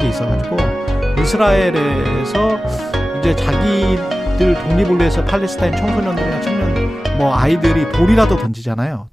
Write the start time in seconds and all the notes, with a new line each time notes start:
Already playing: G#3 D#4 G#4 B4 C#5
0.00 A#1 D#4 D#5
0.14 C#4
0.29 B1
0.44 D#4
0.58 F#1 A#3 C#4 F#4 A#4 C#5
0.88 F#1 C#4
1.02 F#1 B4
1.17 F#1 A#3 C#4 F#4 A#4
1.32 B3
1.47 F#1 C#4 F#4 A#4
1.61 C#4
1.76 A#3 G#4
1.91 F#1
2.05 F#1 A#3 G#4
2.35 G#1 D#4 D#5
2.50 C#4
2.64 B1
2.79 D#4
2.94 F#1 F#3 C#4 D#4 F#4 A#4 C#5 F5
3.23 F#1 C#4
3.38 F#1 B4
3.52 F#1 A#3 D#4 F#4 A#4 C#5
3.67 B3
3.82 F#1 D#4 F#4 A#4
3.97 C#4
4.11 A#3 D#5
4.26 F#1
4.41 F#1 A#3 D#5
4.55 D#4 F#4 A#4
4.70 G#1 D#4
4.85 C#4
5.00 F#1 G#3 A#3 C#4 F#4 A#4
5.14 D#4
5.29 C#4 C#5
5.58 F#1 C#4
5.73 F#1 F5
5.88 F#1 A#3 C#4 F#4 A#4
6.02 B3
6.17 F#1 C#4 F#4 A#4 D#5
6.32 C#4
6.47 A#3 C#5
6.61 F#1
6.76 F#1 A#3 A#4
7.05 F#1 D#4 D#5
7.20 C#4
7.35 G#1
7.50 D#4
7.64 G#1 D#4 G#4 B4 C#5
7.94 G#1 D#4 B4
8.08 G#1
8.23 G#1 B3 D#4 G#4 B4
8.38 C#4